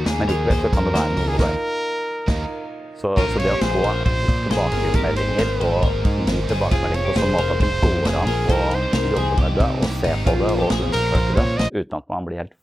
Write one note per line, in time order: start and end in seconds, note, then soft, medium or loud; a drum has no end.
0.00 0.27 D#3 medium
0.00 1.35 D#4 medium
0.00 1.35 F4 medium
0.00 1.36 A#4 medium
0.05 0.24 D#2 loud
0.05 0.28 F3 loud
0.05 0.26 A#3 loud
0.05 0.25 D#4 medium
0.05 0.29 G#4 medium
0.05 snare loud
0.05 closed hi-hat medium
0.26 0.46 D#2 loud
0.26 0.49 F3 soft
0.26 0.50 A#3 medium
0.26 0.50 D#4 medium
0.26 0.75 G#4 medium
0.26 0.49 A#4 medium
0.26 closed hi-hat medium
0.50 0.68 D#2 loud
0.50 0.72 D#3 medium
0.50 0.73 F3 medium
0.50 0.72 A#3 medium
0.50 0.70 D#4 medium
0.50 0.92 C5 medium
0.50 kick medium
0.50 closed hi-hat medium
0.71 0.91 F2 medium
0.71 0.93 F3 soft
0.71 0.94 A#3 soft
0.71 0.94 D#4 medium
0.71 1.30 A#4 loud
0.71 kick medium
0.71 closed hi-hat medium
0.94 1.13 D#2 medium
0.94 1.17 D#3 medium
0.94 1.17 F3 medium
0.94 1.16 A#3 medium
0.94 1.14 D#4 medium
0.94 1.17 C5 medium
0.94 snare loud
0.94 closed hi-hat medium
1.15 1.35 C#2 loud
1.15 1.37 F3 soft
1.15 1.38 A#3 medium
1.15 1.38 D#4 medium
1.15 1.39 A#4 medium
1.15 open hi-hat medium
1.28 1.39 G#4 medium
1.37 1.54 D#2 loud
1.37 1.53 D#3 loud
1.37 1.54 F3 loud
1.37 1.54 A#3 medium
1.37 1.53 D#4 loud
1.37 1.54 D#4 medium
1.37 1.54 F4 loud
1.37 1.55 A#4 loud
1.37 2.69 A#4 loud
1.37 kick loud
1.37 snare loud
1.37 crash medium
2.27 2.43 D#2 loud
2.27 2.42 D#3 loud
2.27 2.43 F3 loud
2.27 2.44 A#3 medium
2.27 2.43 D#4 loud
2.27 2.44 D#4 loud
2.27 2.43 F4 medium
2.27 2.44 A#4 loud
2.27 kick loud
2.27 snare medium
2.27 crash medium
3.16 3.53 A#1 loud
3.16 3.39 A#2 medium
3.16 4.93 C#3 medium
3.16 3.39 F3 medium
3.16 3.39 A#3 medium
3.16 6.69 A#3 medium
3.16 4.69 C4 medium
3.16 4.69 C#4 medium
3.16 3.40 C#4 medium
3.16 4.70 F4 medium
3.16 3.49 F4 loud
3.16 3.38 F4 medium
3.16 3.40 A#4 loud
3.16 4.70 A#4 medium
3.16 3.37 C5 medium
3.16 8.46 C5 medium
3.16 kick medium
3.16 crash medium
3.38 3.60 A#3 soft
3.38 3.61 C#4 soft
3.38 3.62 F4 medium
3.38 3.61 C5 medium
3.38 3.63 C#5 loud
3.38 ride medium
3.51 3.62 G4 medium
3.61 3.80 A#1 loud
3.61 3.84 A#3 medium
3.61 3.84 C#4 medium
3.61 3.83 F4 medium
3.61 3.84 G#4 medium
3.61 4.04 C5 loud
3.61 3.82 C5 medium
3.61 snare loud
3.61 ride medium
3.83 4.02 A#1 loud
3.83 4.05 A#3 soft
3.83 4.05 C#4 soft
3.83 4.05 F4 medium
3.83 4.05 A#4 medium
3.83 4.06 C5 medium
3.83 ride medium
4.05 4.24 A#1 loud
4.05 4.28 A#2 medium
4.05 4.28 F3 medium
4.05 4.28 A#3 medium
4.05 4.28 C#4 medium
4.05 4.27 F4 medium
4.05 4.52 C5 loud
4.05 4.47 C5 medium
4.05 4.26 C5 medium
4.05 kick medium
4.05 ride medium
4.27 4.46 A#2 loud
4.27 4.48 A#3 soft
4.27 4.49 C#4 soft
4.27 4.50 F4 soft
4.27 4.50 C5 medium
4.27 kick loud
4.27 ride medium
4.49 4.69 A#1 medium
4.49 4.72 A#3 medium
4.49 4.72 C#4 medium
4.49 4.72 F4 medium
4.49 4.97 G#4 medium
4.49 4.72 C5 medium
4.49 4.71 C5 medium
4.49 snare loud
4.49 ride medium
4.71 4.90 G1 loud
4.71 4.94 A#3 soft
4.71 4.90 C4 medium
4.71 4.94 C#4 soft
4.71 4.95 C#4 medium
4.71 4.94 F4 soft
4.71 4.95 F4 medium
4.71 4.94 A#4 medium
4.71 4.92 A#4 medium
4.71 4.94 C5 medium
4.71 open hi-hat medium
4.71 ride medium
4.92 5.31 G#1 loud
4.92 5.17 G#3 medium
4.92 6.70 G#3 medium
4.92 5.17 A#3 medium
4.92 6.67 C4 medium
4.92 6.67 D#4 medium
4.92 5.17 D#4 medium
4.92 5.28 G4 loud
4.92 6.68 G#4 medium
4.92 6.68 A#4 medium
4.92 5.16 A#4 loud
4.92 kick loud
4.92 hi-hat pedal medium
4.92 ride medium
4.96 5.16 G#4 medium
4.96 5.15 C5 medium
5.16 5.38 D#4 soft
5.16 5.39 G#4 soft
5.16 5.39 C5 soft
5.16 5.79 C5 medium
5.16 ride medium
5.28 5.39 G#4 medium
5.38 5.57 G#1 medium
5.38 5.61 A#3 medium
5.38 5.61 D#4 medium
5.38 5.61 G#4 medium
5.38 5.60 A#4 medium
5.38 5.59 C5 medium
5.38 snare loud
5.38 ride medium
5.60 5.79 G#1 medium
5.60 5.82 D#4 soft
5.60 5.82 G#4 medium
5.60 5.83 C5 medium
5.60 5.82 C5 medium
5.60 ride medium
5.81 6.01 G#1 loud
5.81 6.04 G#3 medium
5.81 6.05 A#3 medium
5.81 6.05 D#4 medium
5.81 6.04 G#4 loud
5.81 6.45 A#4 medium
5.81 6.03 C5 loud
5.81 kick medium
5.81 ride medium
6.04 6.23 G#2 loud
6.04 6.26 D#4 medium
6.04 6.27 G#4 medium
6.04 6.27 C5 medium
6.04 kick loud
6.04 ride medium
6.26 6.45 G#1 loud
6.26 6.49 A#3 medium
6.26 6.49 D#4 medium
6.26 6.48 G#4 medium
6.26 6.46 C5 medium
6.26 snare loud
6.26 ride medium
6.47 6.67 G1 medium
6.47 6.71 D#4 medium
6.47 6.71 G#4 medium
6.47 6.71 C5 medium
6.47 open hi-hat medium
6.47 ride medium
6.70 7.08 F1 loud
6.70 6.93 F3 medium
6.70 8.47 F3 medium
6.70 8.45 C4 medium
6.70 6.93 C4 medium
6.70 8.45 F4 medium
6.70 7.03 F4 loud
6.70 6.92 F4 medium
6.70 8.47 G#4 medium
6.70 8.45 G#4 medium
6.70 6.91 G#4 medium
6.70 6.97 G#4 loud
6.70 8.46 C5 medium
6.70 kick loud
6.70 hi-hat pedal medium
6.70 ride medium
6.92 7.14 C4 soft
6.92 7.15 F4 soft
6.92 7.15 G#4 medium
6.92 7.17 C#5 loud
6.92 ride medium
7.05 7.16 G4 medium
7.14 7.34 F1 medium
7.14 7.37 F3 medium
7.14 7.38 C4 medium
7.14 7.37 F4 medium
7.14 7.38 G#4 medium
7.14 7.35 G#4 medium
7.14 7.58 C5 loud
7.14 snare loud
7.14 ride medium
7.36 7.56 F1 loud
7.36 7.58 C4 soft
7.36 7.59 F4 medium
7.36 7.59 G#4 medium
7.36 7.60 A#4 medium
7.36 ride medium
7.59 7.79 F1 loud
7.59 7.82 F3 medium
7.59 7.82 C4 medium
7.59 7.82 F4 medium
7.59 7.81 G#4 medium
7.59 8.02 C5 medium
7.59 8.09 C5 loud
7.59 kick medium
7.59 ride medium
7.82 8.01 F2 medium
7.82 8.02 C4 soft
7.82 8.04 F4 soft
7.82 8.04 G#4 medium
7.82 kick loud
7.82 ride medium
8.03 8.22 F1 loud
8.03 8.26 F3 medium
8.03 8.26 C4 medium
8.03 8.26 F4 medium
8.03 8.25 G#4 medium
8.03 8.27 C5 medium
8.03 snare loud
8.03 ride medium
8.07 8.53 G#4 medium
8.26 8.44 A#1 medium
8.26 8.49 C4 soft
8.26 8.49 F4 medium
8.26 8.49 G#4 medium
8.26 8.49 A#4 medium
8.26 open hi-hat medium
8.26 ride medium
8.47 8.85 C2 loud
8.47 8.71 C3 medium
8.47 10.25 C3 medium
8.47 8.72 G3 medium
8.47 10.22 C4 medium
8.47 8.71 C4 medium
8.47 10.22 D#4 medium
8.47 8.70 D#4 medium
8.47 10.23 G4 medium
8.47 8.68 G4 loud
8.47 10.23 C5 medium
8.47 8.81 C5 medium
8.47 kick medium
8.47 hi-hat pedal medium
8.47 ride medium
8.51 10.25 G3 medium
8.51 10.26 D#4 medium
8.51 8.76 A#4 loud
8.69 8.92 C4 soft
8.69 8.93 D#4 soft
8.69 8.92 G4 medium
8.69 ride medium
8.75 9.40 C5 medium
8.83 8.94 C5 medium
8.91 9.11 C2 loud
8.91 9.15 G3 medium
8.91 9.15 C4 medium
8.91 9.15 D#4 medium
8.91 9.13 G4 medium
8.91 9.16 A#4 medium
8.91 snare loud
8.91 ride medium
9.15 9.34 C2 loud
9.15 9.37 C4 soft
9.15 9.37 D#4 medium
9.15 9.37 G4 medium
9.15 9.38 G#4 medium
9.15 ride medium
9.36 9.56 C2 loud
9.36 9.59 C3 medium
9.36 9.60 G3 medium
9.36 9.60 C4 medium
9.36 9.60 D#4 loud
9.36 9.58 G4 medium
9.36 10.01 G4 medium
9.36 kick medium
9.36 ride medium
9.59 9.84 C3 medium
9.59 9.81 C4 medium
9.59 9.81 D#4 medium
9.59 9.82 G4 medium
9.59 kick loud
9.59 ride medium
9.81 10.06 C2 medium
9.81 10.04 G3 medium
9.81 10.04 C4 medium
9.81 10.03 D#4 medium
9.81 10.02 G4 medium
9.81 snare loud
9.81 ride medium
10.03 10.23 G#1 medium
10.03 10.25 C4 medium
10.03 10.25 D#4 medium
10.03 10.26 D#4 medium
10.03 10.26 G4 medium
10.03 open hi-hat medium
10.03 ride medium
10.24 10.63 A#1 loud
10.24 10.47 A#2 medium
10.24 11.70 C#3 medium
10.24 10.48 F3 medium
10.24 10.48 A#3 loud
10.24 11.70 A#3 medium
10.24 11.70 C#4 medium
10.24 10.48 C#4 medium
10.24 11.70 F4 medium
10.24 10.58 F4 loud
10.24 10.47 F4 medium
10.24 11.70 A#4 medium
10.24 10.46 C5 loud
10.24 11.70 C5 medium
10.24 kick medium
10.24 hi-hat pedal medium
10.24 ride medium
10.47 10.68 A#3 soft
10.47 10.69 C#4 medium
10.47 10.70 F4 medium
10.47 10.70 C5 medium
10.47 ride medium
10.59 10.70 G4 medium
10.69 10.89 A#1 loud
10.69 10.92 A#3 medium
10.69 10.92 C#4 medium
10.69 10.91 F4 medium
10.69 10.93 G#4 medium
10.69 10.90 C5 medium
10.69 snare loud
10.69 ride medium
10.91 11.12 A#1 loud
10.91 11.13 A#3 soft
10.91 11.14 C#4 medium
10.91 11.13 F4 soft
10.91 11.36 A#4 medium
10.91 11.15 A#4 medium
10.91 11.14 C5 medium
10.91 ride medium
11.13 11.33 A#1 loud
11.13 11.36 A#2 medium
11.13 11.37 F3 medium
11.13 11.37 A#3 medium
11.13 11.36 C#4 medium
11.13 11.36 F4 medium
11.13 11.34 C5 medium
11.13 11.57 C5 medium
11.13 kick medium
11.13 ride medium
11.35 11.55 A#2 medium
11.35 11.56 A#3 soft
11.35 11.57 C#4 soft
11.35 11.59 F4 medium
11.35 11.58 C5 medium
11.35 11.59 C#5 medium
11.35 kick medium
11.35 ride medium
11.57 11.70 A#1 medium
11.57 11.70 A#3 medium
11.57 11.70 C#4 medium
11.57 11.70 F4 medium
11.57 11.70 C5 medium
11.57 11.70 D#5 loud
11.57 snare loud
11.57 ride medium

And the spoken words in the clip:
Men likevel så kan det være noe der. Så, så, det å få tilbakemeldinger og gi tilbakemelding på sånn måte at det går an å jobbe med det og se på det og undersøke det uten at man blir helt